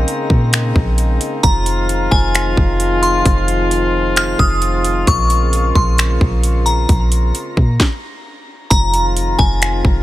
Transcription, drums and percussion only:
0.08 closed hi-hat
0.30 kick
0.53 finger snap, closed hi-hat
0.76 kick
0.98 closed hi-hat
1.21 closed hi-hat
1.43 kick, closed hi-hat
1.66 closed hi-hat
1.89 closed hi-hat
2.12 kick
2.35 finger snap, closed hi-hat
2.57 kick
2.80 closed hi-hat
3.03 closed hi-hat
3.26 kick, closed hi-hat
3.48 closed hi-hat
3.71 closed hi-hat
4.16 finger snap, closed hi-hat
4.39 kick
4.62 closed hi-hat
4.85 closed hi-hat
5.07 kick, closed hi-hat
5.30 closed hi-hat
5.53 closed hi-hat
5.75 kick
5.98 finger snap, closed hi-hat
6.21 kick
6.43 closed hi-hat
6.66 closed hi-hat
6.89 kick, closed hi-hat
7.12 closed hi-hat
7.35 closed hi-hat
7.57 kick
7.80 kick, snare
8.71 kick, closed hi-hat
8.94 closed hi-hat
9.17 closed hi-hat
9.39 kick
9.62 finger snap, closed hi-hat
9.85 kick

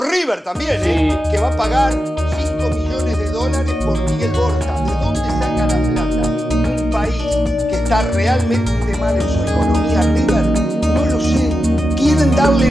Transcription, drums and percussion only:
0.55 kick, shaker
0.70 darbuka dum
0.82 kick, shaker
0.97 kick, darbuka tek, shaker
1.10 darbuka ka, shaker
1.25 shaker
1.37 shaker
1.52 shaker
1.64 shaker
1.79 shaker
1.91 darbuka ka, shaker
2.06 shaker
2.18 shaker
2.32 kick, darbuka ka, darbuka tek, shaker
2.45 shaker
2.60 shaker
2.72 kick, shaker
2.99 shaker
3.13 kick, shaker
3.26 shaker
3.41 shaker
3.53 shaker
3.68 shaker
3.81 shaker
3.95 shaker
4.06 darbuka ka, shaker
4.22 darbuka dum, shaker
4.35 shaker
4.49 darbuka ka, shaker
4.61 kick, darbuka tek, shaker
4.76 shaker
4.88 kick, shaker
5.03 darbuka dum
5.15 kick, shaker
5.29 kick, darbuka tek, shaker
5.42 darbuka ka, shaker
5.57 shaker
5.69 shaker
5.84 shaker
5.97 shaker
6.11 shaker
6.23 darbuka ka, shaker
6.38 shaker
6.51 shaker
6.64 kick, darbuka ka, darbuka tek, shaker
6.78 shaker
6.92 shaker
7.04 kick, shaker
7.32 shaker
7.46 kick, shaker
7.58 darbuka ka, shaker
7.73 shaker
7.85 darbuka tek, shaker
8.00 shaker
8.13 shaker
8.27 shaker
8.39 darbuka ka, shaker
8.54 darbuka dum, shaker
8.67 shaker
8.81 darbuka ka, shaker
8.93 kick, darbuka tek, shaker
9.08 shaker
9.20 kick, shaker
9.34 darbuka dum
9.47 kick, shaker
9.62 kick, darbuka tek, shaker
9.74 darbuka ka, shaker
9.90 shaker
10.02 shaker
10.17 shaker
10.29 cross-stick, shaker
10.43 shaker
10.55 darbuka ka, shaker
10.70 shaker
10.83 shaker
10.96 kick, darbuka ka, darbuka tek, shaker
11.10 shaker
11.24 shaker
11.36 kick, shaker
11.64 shaker
11.78 kick, shaker
11.91 shaker
12.05 shaker
12.18 shaker
12.32 shaker
12.44 cross-stick, shaker
12.59 shaker

